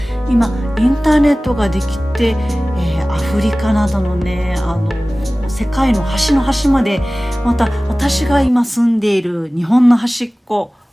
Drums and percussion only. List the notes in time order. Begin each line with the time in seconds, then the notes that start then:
0.43 shaker
0.77 cross-stick
1.12 shaker
1.46 kick
1.81 shaker
2.15 cross-stick
2.50 shaker
3.19 shaker
3.53 cross-stick
3.87 shaker
4.21 kick
4.56 shaker
4.91 cross-stick
5.25 shaker
5.94 shaker
6.28 cross-stick
6.63 shaker
6.97 kick
7.32 shaker
7.66 cross-stick
8.01 shaker